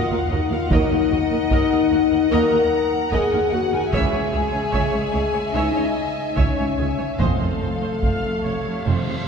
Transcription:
Already playing: french horn section F4, violin section F5 F#5
0.11 cello section D#2, viola section A#4
0.29 double bass section D#2, cello section D#2, french horn section D#4, viola section F#4 A#4, violin section D#5
0.50 cello section D#2, french horn section F4, viola section A#4, violin section F5
0.70 double bass section D#2, cello section D#2, trombone section F#3 A#3, french horn section D#4, viola section A#4 D#5, violin section D#5 F#5, taiko
0.91 cello section D#2, viola section A#4
1.10 double bass section D#2, cello section D#2, viola section F#4 A#4
1.31 cello section D#2, viola section A#4
1.50 double bass section D#2, cello section D#2, viola section A#4 D#5, taiko
1.71 cello section D#2, viola section A#4
1.90 double bass section D#2, cello section D#2, viola section F#4 A#4
2.11 cello section D#2, viola section A#4
2.30 double bass section D#2, cello section D#2, trombone section F#3 A#3, french horn section A#4, viola section A#4 D#5, violin section A#5
2.52 cello section D#2, viola section A#4
3.12 cello section D#2, double bass section D#2, french horn section G#4, viola section A#4 D#5, violin section G#5, taiko
3.33 cello section D#2, viola section A#4
3.52 double bass section D#2, cello section D#2, french horn section F#4, viola section F#4 A#4, violin section F#5
3.73 cello section D#2, french horn section G#4, viola section A#4, violin section G#5
3.92 double bass section C#2, cello section C#2, trombone section E3 C#4, french horn section G#3, violin section G#4 E5 G#5, viola section C#5 E5, taiko
4.12 cello section C#2, viola section C#5
4.32 double bass section C#2, cello section C#2, viola section G#4 C#5
4.52 cello section C#2, viola section C#5
4.72 double bass section C#2, cello section C#2, viola section C#5 E5, taiko
4.92 cello section C#2, viola section C#5
5.12 double bass section C#2, cello section C#2, viola section G#4 C#5
5.33 cello section C#2, viola section C#5
5.54 double bass section C#2, cello section C#2, trombone section E3 C#4, french horn section D#4, viola section C#5 E5, violin section D#5
5.75 cello section C#2, viola section C#5
6.36 cello section C#2, double bass section C#2, french horn section C#4, violin section C#5, viola section C#5 E5, taiko
6.57 cello section C#2, viola section C#5
6.78 double bass section C#2, cello section C#2, viola section G#4 C#5
6.99 cello section C#2, viola section C#5
7.18 double bass section F1, timpani F2, cello section F2, trombone section D#3 C4, french horn section A3, violin section A4 F5, viola section C5 D#5, taiko, cymbal swell
7.41 cello section F2, viola section C5
7.62 double bass section F1, cello section F2, viola section A4 C5
7.82 cello section F2, viola section C5
8.02 double bass section F1, cello section F2, viola section F5, taiko
8.24 cello section F2
8.45 double bass section F1, cello section F2, viola section C#5
8.66 cello section F2
8.86 double bass section F1, cello section F2, trombone section D#3 C4, viola section C5
9.07 cello section F2

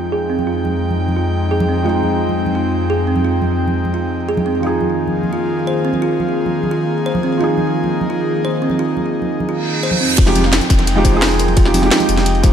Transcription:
Already playing: analog synth pad F2 G#3 C4 D#4 G5, felt piano F3 G#3 D#4 G5
0.12 kalimba G#4
0.30 kalimba C4
0.39 high conga
0.47 kalimba F4
0.65 high conga
0.91 high conga
1.08 high conga
1.16 kalimba F4
1.51 kalimba G#4
1.60 high conga
1.69 kalimba C4
1.83 felt piano F3 G#3, kalimba F4
1.87 felt piano D#4 G5
2.03 high conga
2.29 high conga
2.46 high conga
2.55 kalimba F4
2.90 kalimba G#4
3.07 kalimba C4
3.16 high conga
3.25 kalimba F4
3.42 high conga
3.68 high conga
3.85 high conga
3.94 kalimba F4
4.29 kalimba G#4
4.37 high conga
4.46 kalimba C4
4.60 analog synth pad D#3 A#3 F4 G#4, felt piano F3, kalimba F4
4.64 felt piano D#4 G#4
4.81 high conga
5.07 high conga
5.23 high conga
5.33 kalimba F4
5.67 kalimba C5
5.85 kalimba C4
5.93 high conga
6.02 kalimba F4
6.20 high conga
6.46 high conga
6.63 high conga
6.71 kalimba F4
7.06 kalimba C5
7.15 high conga
7.23 kalimba C4
7.38 felt piano F3, analog synth pad D#4, kalimba F4
7.42 felt piano D#4 G#4
7.58 high conga
7.84 high conga
8.01 high conga
8.10 kalimba F4
8.45 kalimba C5
8.62 kalimba C4
8.70 high conga
8.79 kalimba F4
8.97 high conga
9.22 high conga
9.40 high conga
9.49 kalimba F4, reverse cymbal
9.83 kalimba C5
9.91 high conga
10.01 analog synth pad F2 G#3 C4 G4, kalimba C4
10.18 sub bass F1, analog synth pad G#3 D#4 G5, kalimba F4, kick, closed hi-hat, ride, crash, downlifter
10.25 felt piano F3 G#3 D#4 G4, snare
10.35 kalimba C4, closed hi-hat, ride, tambourine, high conga
10.43 felt piano F3 G#3 D#4 F4, snare
10.53 snare, closed hi-hat, ride
10.61 closed hi-hat, tambourine, high conga
10.70 sub bass F1, kick, snare, closed hi-hat, ride, tambourine
10.79 snare, closed hi-hat, high conga
10.87 closed hi-hat, ride
10.95 felt piano F3 G#3 D#4 G4
11.05 kalimba C5, kick, closed hi-hat, ride, tambourine
11.10 felt piano F3 G#3
11.15 felt piano D#4 G#4
11.22 snare, closed hi-hat, ride
11.31 tambourine
11.39 kalimba A#4, closed hi-hat, ride, tambourine
11.48 ride, high conga
11.57 kalimba F4, kick, closed hi-hat, ride
11.64 felt piano F3 G#3 D#4 G4, snare
11.74 kalimba C4, closed hi-hat, open hi-hat, tambourine, high conga
11.80 felt piano F3 G#3, snare
11.84 felt piano D#4 G4
11.91 snare, closed hi-hat, ride
12.00 closed hi-hat, tambourine, high conga
12.09 sub bass F1, closed hi-hat, ride, tambourine
12.17 snare, closed hi-hat, high conga
12.26 closed hi-hat, ride
12.35 ride
12.42 sub bass F1, felt piano F3 G#3 D#4 G4, kalimba C5, kick, closed hi-hat, ride, tambourine

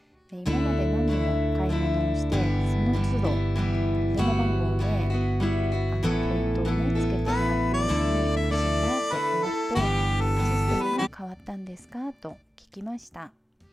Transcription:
0.45 fingered electric bass D2, steel-string acoustic guitar D3 A3 D4 E4
1.08 steel-string acoustic guitar D3 A3 D4 E4
1.69 steel-string acoustic guitar D3 A3 D4 E4
2.32 fingered electric bass G1, steel-string acoustic guitar G2 D3 E3 G3 B3 E4
2.93 steel-string acoustic guitar E3 G3 B3 E4
3.24 steel-string acoustic guitar E3 G3 B3 E4
3.56 steel-string acoustic guitar E3 G3 B3 E4
4.17 fingered electric bass G1, steel-string acoustic guitar G3 B3 E4 F#4
4.79 steel-string acoustic guitar G3 B3 E4 F#4
5.10 steel-string acoustic guitar B3 E4 F#4
5.40 steel-string acoustic guitar G3 B3 E4 F#4
5.72 steel-string acoustic guitar B3 E4 F#4
6.03 fingered electric bass A1, steel-string acoustic guitar A2 E3 B3 E4 A4
6.65 steel-string acoustic guitar E3 B3 E4 A4
6.95 steel-string acoustic guitar B3 E4 A4
7.26 steel-string acoustic guitar E3 B3 E4 A4, harmonica B4
7.74 harmonica D5
7.88 fingered electric bass D2, steel-string acoustic guitar D3 A3 E4 A4
8.36 harmonica E5
8.50 steel-string acoustic guitar D3 A3 E4 A4, harmonica D5
8.82 steel-string acoustic guitar A3 E4 A4
9.12 steel-string acoustic guitar D3 A3 E4 A4, harmonica B4
9.44 steel-string acoustic guitar A3 E4 A4, harmonica A4
9.75 fingered electric bass G1, steel-string acoustic guitar G2 D3 E3 G3 B3 G4, harmonica G4
10.21 harmonica A4
10.36 steel-string acoustic guitar E3 G3 B3 G4
10.68 steel-string acoustic guitar E3 G3 B3 G4
10.82 harmonica B4
10.98 steel-string acoustic guitar E3 G3 B3 G4, harmonica G4

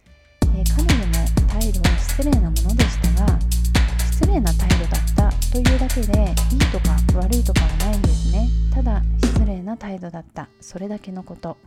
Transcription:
0.42 fm bass A1, kick, closed hi-hat, cabasa
0.66 closed hi-hat, open hi-hat, cabasa
0.79 snare, closed hi-hat, cabasa
0.90 kick, snare, clap, closed hi-hat, cabasa
1.03 closed hi-hat
1.13 closed hi-hat, open hi-hat, cabasa
1.27 closed hi-hat, cabasa
1.37 fm bass E1, kick, closed hi-hat, cabasa
1.50 snare, closed hi-hat
1.61 closed hi-hat, open hi-hat, cabasa
1.74 closed hi-hat, cabasa
1.85 kick, snare, clap, closed hi-hat, open hi-hat, cabasa
1.98 snare, closed hi-hat
2.09 closed hi-hat, open hi-hat, cabasa
2.22 closed hi-hat, cabasa
2.33 fm bass A1, kick, closed hi-hat, cabasa
2.56 closed hi-hat, open hi-hat, cabasa
2.69 closed hi-hat, cabasa
2.80 kick, snare, clap, closed hi-hat, cabasa
2.93 closed hi-hat
3.04 fm bass A#1, closed hi-hat, open hi-hat, cabasa
3.17 closed hi-hat, cabasa
3.28 kick, closed hi-hat, cabasa
3.41 closed hi-hat
3.52 closed hi-hat, open hi-hat, cabasa
3.65 closed hi-hat, cabasa
3.75 kick, snare, clap, closed hi-hat, cabasa
3.88 snare, closed hi-hat
3.99 snare, closed hi-hat, open hi-hat, cabasa
4.12 closed hi-hat, cabasa
4.23 fm bass A1, kick, closed hi-hat, cabasa
4.47 closed hi-hat, open hi-hat, cabasa
4.60 snare, closed hi-hat, cabasa
4.71 kick, snare, clap, closed hi-hat, cabasa
4.84 closed hi-hat
4.94 closed hi-hat, open hi-hat, cabasa
5.07 closed hi-hat, cabasa
5.18 fm bass E1, kick, closed hi-hat, cabasa
5.31 snare, closed hi-hat
5.42 closed hi-hat, open hi-hat, cabasa
5.55 closed hi-hat, cabasa
5.66 kick, snare, clap, closed hi-hat, open hi-hat, cabasa
5.79 snare, closed hi-hat
5.90 closed hi-hat, open hi-hat, cabasa
6.03 closed hi-hat, cabasa
6.13 fm bass A1, kick, closed hi-hat, cabasa
6.26 snare, closed hi-hat
6.37 snare, closed hi-hat, open hi-hat, cabasa
6.50 closed hi-hat, cabasa
6.61 kick, snare, clap, closed hi-hat, cabasa
6.74 closed hi-hat
6.85 fm bass A#1, closed hi-hat, open hi-hat, cabasa
6.98 closed hi-hat, cabasa
7.09 kick, closed hi-hat, cabasa
7.22 closed hi-hat
7.32 closed hi-hat, open hi-hat, cabasa
7.46 closed hi-hat, cabasa
7.56 fm bass E1, kick, snare, clap, closed hi-hat, cabasa
7.69 snare, closed hi-hat
7.80 snare, closed hi-hat, open hi-hat, cabasa
7.93 snare, closed hi-hat, cabasa
8.04 fm bass A1, kick, crash
9.23 snare
9.36 kick

